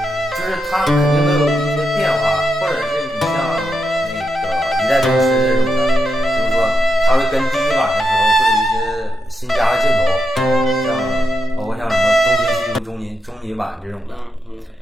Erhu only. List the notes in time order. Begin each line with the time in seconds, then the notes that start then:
0.04 E5
0.31 C5
0.89 D5
1.47 E5
1.76 E5
2.67 C5
2.82 D5
3.12 D5
3.27 E5
3.58 C5
3.72 D5
3.83 E5
4.15 E5
4.20 G5
4.28 E5
4.35 G5
4.44 E5
4.52 G5
4.62 E5
4.72 G5
4.79 E5
5.05 C5
5.67 D5
5.89 E5
5.96 D5
6.06 C5
6.13 D5
6.24 E5
6.51 E5
7.39 C5
7.54 D5
7.71 E5
8.00 A5
9.49 E5
9.56 D5
9.61 E5
10.07 D5
10.36 C5
10.66 C5
10.84 D5
10.99 E5
11.91 E5
12.48 D5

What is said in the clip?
就是它肯定都有一些变化，或者是你像那个一代宗师这种的，就是说它会跟第一版的时候会有一些新加的镜头，像包括像什么东邪西毒终极终极版这种的，嗯嗯，